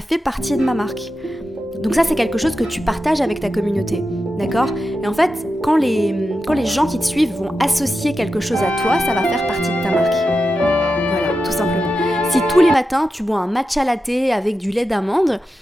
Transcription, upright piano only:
0.38 2.38 C2 soft
0.55 0.82 F4 soft
0.72 1.00 G3 soft
0.89 1.44 C5 soft
1.24 1.51 F4 soft
1.40 1.67 G3 soft
1.57 1.84 C5 soft
1.74 2.01 G2 soft
1.90 2.18 F4 soft
2.08 2.35 G3 soft
2.24 2.41 C5 soft
2.42 4.40 D2 soft
2.59 2.85 F4 soft
2.75 3.02 F3 soft
2.90 3.45 A4 soft
3.26 3.53 F4 soft
3.42 3.69 F3 soft
3.58 3.86 A4 soft
3.76 4.03 A2 soft
3.92 4.20 F4 soft
4.09 4.37 F3 soft
4.26 4.43 A4 soft
4.42 6.41 C2 medium
4.59 4.87 E4 soft
4.76 5.03 G3 soft
4.94 5.48 A4 soft
5.26 5.54 E4 soft
5.44 5.71 G3 soft
5.61 5.88 A4 soft
5.79 6.06 G2 soft
5.95 6.22 E4 soft
6.13 6.40 G3 soft
6.31 6.47 A4 soft
6.48 8.52 D2 medium
6.64 6.91 D4 soft
6.81 7.08 F3 soft
6.99 7.53 A4 soft
7.32 7.60 D4 soft
7.50 7.77 F3 soft
7.66 7.94 A4 soft
7.84 8.12 A2 soft
8.01 8.30 D4 soft
8.20 8.48 F3 soft
8.37 8.55 A4 soft
8.53 10.56 C2 soft
8.53 9.20 G5 medium
8.89 9.45 F3 soft
9.23 9.79 F4 soft
9.23 9.89 F5 medium
9.58 10.13 F3 soft
9.93 10.48 F4 soft
9.93 10.57 E5 medium
10.28 10.61 F3 soft
10.60 12.67 D2 medium
10.60 11.25 D5 medium
10.96 11.51 F3 soft
11.28 11.85 F4 soft
11.28 12.33 A4 medium
11.64 12.20 F3 soft
11.99 12.57 F4 soft
12.34 12.70 A4 soft
12.69 12.74 C2 medium
12.69 12.74 A5 medium

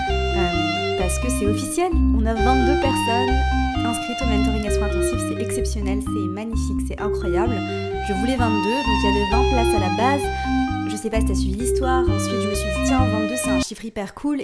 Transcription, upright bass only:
0.08 0.44 C2 medium
0.54 0.90 G2 medium
1.01 1.36 C2 medium
1.47 1.64 G2 medium
1.92 2.27 C2 medium
2.39 2.74 C2 medium
2.84 3.20 G2 medium
3.30 3.65 C2 medium
3.76 3.94 G2 medium
4.22 4.58 C2 medium
4.67 5.03 C2 medium
5.14 5.50 G2 medium
5.60 5.96 C2 medium
6.06 6.24 G2 medium
6.53 6.74 D2 medium
6.76 6.97 C2 medium
7.00 7.36 C2 medium
7.46 7.82 G2 medium
7.93 8.29 C2 medium
8.39 8.57 G2 medium
8.86 9.21 C2 medium
9.31 9.67 C2 medium
9.77 10.13 G2 medium
10.23 10.59 C2 medium
10.70 10.87 G2 medium
11.15 11.51 C2 medium
11.61 11.96 C2 medium
12.07 12.43 G2 medium
12.53 12.89 C2 medium
12.98 13.17 G2 medium
13.45 13.63 C2 medium

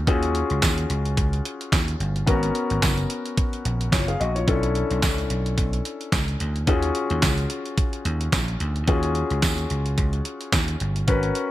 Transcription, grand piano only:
0.07 2.23 C#4 medium
0.07 2.23 F4 medium
0.07 2.24 F#4 medium
0.07 2.24 G#4 medium
2.26 4.43 B3 medium
2.26 4.43 C#4 medium
2.26 3.89 F#4 medium
2.26 3.90 A#4 medium
3.93 4.07 F4 soft
3.93 4.07 C#5 medium
4.08 4.20 G#4 medium
4.08 4.19 F5 medium
4.20 4.35 F#4 medium
4.20 4.35 D#5 medium
4.35 4.62 F4 medium
4.35 4.62 C#5 medium
4.47 6.64 C#4 medium
4.47 6.64 D4 medium
4.47 6.64 E4 medium
4.47 6.64 A4 medium
6.67 8.84 C#4 medium
6.67 8.84 F4 medium
6.67 8.84 F#4 medium
6.67 8.84 G#4 medium
8.87 11.04 C#4 medium
8.87 11.04 F4 medium
8.87 11.04 F#4 medium
8.87 11.05 G#4 medium
11.07 11.51 C#4 medium
11.07 11.51 F#4 medium
11.07 11.51 A#4 medium
11.07 11.51 B4 medium

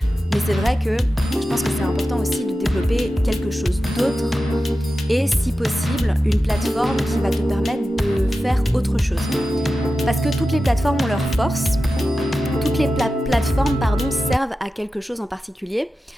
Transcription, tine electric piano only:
1.31 1.78 C4 medium
1.31 1.79 D4 medium
1.31 1.80 F4 medium
1.35 1.81 G4 medium
1.79 3.62 C4 medium
1.79 3.63 D4 medium
1.85 3.65 F4 medium
1.85 3.66 A4 medium
3.97 4.45 A#3 loud
3.97 4.45 D4 medium
3.97 4.46 G4 medium
4.01 4.47 A#4 loud
4.48 4.71 A#3 medium
4.48 4.72 D4 medium
4.48 4.73 G4 medium
4.52 4.74 A#4 medium
6.63 7.11 A#3 medium
6.63 7.12 D4 medium
6.63 7.13 G4 medium
6.68 7.14 A4 loud
7.12 8.95 A#3 medium
7.12 8.96 D4 medium
7.18 8.98 G4 medium
7.18 8.99 A#4 medium
9.29 9.78 C4 medium
9.29 9.79 D4 medium
9.29 9.79 F4 medium
9.34 9.80 A4 loud
9.81 10.04 C4 medium
9.81 10.05 D4 medium
9.81 10.06 F4 medium
9.85 10.07 A4 medium
11.97 12.45 C4 medium
11.97 12.46 D4 medium
11.97 12.46 F4 medium
12.01 12.47 G4 loud
12.46 14.28 C4 medium
12.46 14.30 D4 medium
12.53 14.32 F4 medium
12.53 14.33 A4 medium

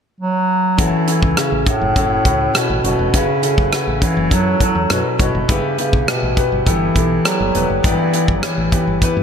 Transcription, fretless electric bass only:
0.79 0.90 F#1 medium
1.23 1.34 C#2 medium
1.52 1.63 A1 medium
1.81 1.92 F#1 medium
1.96 2.18 F#1 medium
2.25 2.47 C#2 medium
2.70 2.81 A1 medium
2.84 2.95 F#1 medium
2.99 3.10 E1 medium
3.14 3.25 F#1 medium
3.58 3.69 F#1 medium
3.87 3.98 A1 medium
4.17 4.28 F#1 medium
4.31 4.53 F#2 loud
4.75 4.86 E2 medium
4.90 5.01 F#2 medium
5.20 5.31 F#1 medium
5.35 5.46 F#1 medium
5.49 5.60 G1 loud
5.93 6.04 B1 medium
6.23 6.34 A1 medium
6.52 6.63 G1 medium
6.66 6.89 G1 medium
6.96 7.18 B1 medium
7.40 7.51 G1 medium
7.55 7.66 E1 medium
7.70 7.81 F#1 medium
7.84 7.95 G1 loud
8.28 8.39 G1 medium
8.58 8.69 A1 medium
8.87 8.98 G1 medium
9.17 9.22 G2 medium

